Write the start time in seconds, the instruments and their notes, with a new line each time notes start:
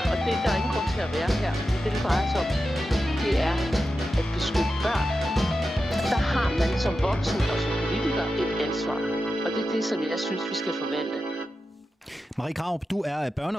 0.05 fingered electric bass E2, overdriven electric guitar A2 E3, lead electric guitar E5, kick, snare, ride
0.21 lead electric guitar G5
0.29 tonewheel organ C#4 F#4 G4 B4, snare, ride
0.46 fingered electric bass D2, overdriven electric guitar A2 F#3, lead electric guitar A5, kick, snare, ride
0.70 overdriven electric guitar A2 F#3, tonewheel organ C#4 F#4 G4 B4, snare, ride
0.87 fingered electric bass E1, overdriven electric guitar E2 B2, kick, snare, ride
1.12 tonewheel organ D4 F#4 G#4 C#5, snare, ride
1.28 fingered electric bass G#1, overdriven electric guitar E2 C#3, kick, snare, ride
1.52 overdriven electric guitar E2 C#3, tonewheel organ D4 F#4 G#4 C#5, snare, ride
1.68 fingered electric bass A1, overdriven electric guitar E2 B2, kick, snare, ride
1.94 tonewheel organ D4 F#4 G#4 D5, snare, ride
2.09 fingered electric bass C#2, overdriven electric guitar E2 C#3, lead electric guitar G5, kick, snare, ride
2.35 overdriven electric guitar E2 C#3, tonewheel organ D4 F#4 G#4 C#5, lead electric guitar E5, snare, ride
2.49 fingered electric bass D2, overdriven electric guitar E2 B2, lead electric guitar D5, kick, snare, ride
2.65 lead electric guitar C5
2.75 tonewheel organ D4 F#4 G#4 C#5, lead electric guitar G4, snare, ride
2.91 fingered electric bass C#2, overdriven electric guitar E2 C#3, lead electric guitar E4, kick, snare, ride
3.06 lead electric guitar D#4
3.16 overdriven electric guitar E2 C#3, tonewheel organ D4 F#4 G#4 B4, lead electric guitar D4, snare, ride
3.31 fingered electric bass B1, overdriven electric guitar E2 B2, lead electric guitar C4, kick, snare, ride
3.46 lead electric guitar E4
3.57 tonewheel organ D4 F#4 G#4 C#5, snare, ride
3.72 fingered electric bass D2, overdriven electric guitar E2 C#3, kick, snare, ride
3.97 overdriven electric guitar E2 C#3, tonewheel organ D4 F#4 G#4 B4, snare, ride
4.13 fingered electric bass A1, overdriven electric guitar A2 E3, kick, snare, ride
4.39 tonewheel organ C#4 F#4 G4 B4, snare, ride
4.54 fingered electric bass C#2, overdriven electric guitar A2 F#3, lead electric guitar A5, kick, snare, ride
4.69 lead electric guitar C6
4.80 overdriven electric guitar A2 F#3, tonewheel organ C#4 F#4 G4 B4, lead electric guitar D6, snare, ride
4.95 fingered electric bass D2, overdriven electric guitar D3 A3, lead electric guitar A5, kick, snare, ride
5.10 lead electric guitar E5
5.20 tonewheel organ C4 E4 F#4 B4, snare, ride
5.25 lead electric guitar A5
5.36 fingered electric bass D#2, overdriven electric guitar D3 B3, lead electric guitar C6, kick, snare, ride
5.51 lead electric guitar E5
5.61 overdriven electric guitar D3 B3, tonewheel organ C4 E4 F#4 B4, lead electric guitar D#5, snare, ride
5.76 fingered electric bass E1, overdriven electric guitar E2 B2, lead electric guitar D5, kick, high tom
5.90 lead electric guitar E5, snare
6.02 tonewheel organ D4 F#4 G#4 C#5, lead electric guitar G5, snare
6.17 fingered electric bass C#2, overdriven electric guitar E2 C#3, lead electric guitar D5, kick, mid tom
6.31 lead electric guitar B4, mid tom
6.43 overdriven electric guitar E2 C#3, tonewheel organ D4 F#4 G#4 C#5, kick
6.58 fingered electric bass B1, overdriven electric guitar E2 B2, kick, snare
6.72 mid tom
6.84 tonewheel organ D4 F#4 G#4 C#5, mid tom
6.99 fingered electric bass G#1, overdriven electric guitar E2 C#3, kick
7.13 floor tom
7.24 overdriven electric guitar E2 C#3, tonewheel organ D4 F#4 G#4 C#5, snare
7.39 fingered electric bass A1, overdriven electric guitar A3 C#4 G4, tonewheel organ C#4 E4 G4 B4, lead electric guitar A4, kick, crash
7.43 overdriven electric guitar B4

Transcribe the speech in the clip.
og det, der er ingen grund til at være her, fordi det, det drejer sig om, det er at beskytte børn. Mm. Og der har man som voksen og som politiker et ansvar. Og det er det, som jeg synes, vi skal forvalte. Marie Krav, du er børne-